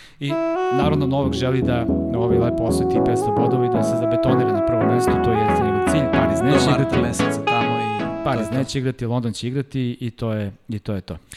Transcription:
0.30 E4
0.56 F#4
0.82 E2 F#3 G#3 B3 C#4
1.09 G#4
1.23 E2 F#3 G#3 B3 C#4
1.36 F#4
1.62 E2 F#3 G#3 B3 C#4 E4
1.88 E2 F#3 G#3 B3 C#4 E4
2.16 F#4
2.30 E2 F#3 G#3 B3 C#4
2.42 E4
2.68 E2 F#3 G#3 B3 C#4 F#4
2.95 A2 E3 G#3 B3 C#4
3.22 G#4
3.36 A2 E3 G#3 B3 C#4
3.49 F#4
3.74 A2 E3 G#3 B3 C#4 E4
4.02 E4
4.28 A2 E3 G#3 B3 C#4 F#4
4.55 E4
4.81 A2 E3 G#3 B3 C#4 F#4
5.07 E2 F#3 G#3 B3 C#4
5.35 G#4
5.48 E2 F#3 G#3 B3 C#4
5.61 F#4
5.86 E2 F#3 G#3 B3 C#4 E4
6.13 E2 F#3 G#3 B3 C#4 E4
6.41 F#4
6.54 E2 F#3 G#3 B3 C#4
6.68 E4
6.93 E2 F#3 G#3 B3 C#4
7.19 A2 E3 G#3 B3 C#4
7.47 G#4
7.60 A2 E3 G#3 B3 C#4
7.99 A2 E3 G#3 B3 C#4 E4
8.52 A2 E3 G#3 B3 C#4
9.05 A2 E3 G#3 B3 C#4

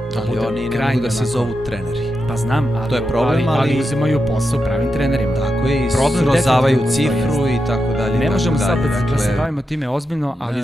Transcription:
Already playing: A#1 A#2 F3 G#4 C5
0.50 A#1 D#5
1.32 A#3 C#5
1.57 C#5
2.13 A#4
2.96 G#4
3.79 C#5
4.62 F5
5.45 G#5
6.29 G#5
7.10 F#5
7.95 F5
8.35 D#5
8.76 D#5

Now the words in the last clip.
Da ali oni ne mogu da se onako- zovu treneri. Pa znam, ali, To je problem, ali, ali ali- uzimaju posao pravim trenerima. Tako je, i Problem srozavaju cifru i tako dalje. i Ne tako možemo sad dalje. da, da se bavimo time ozbiljno, ali ne.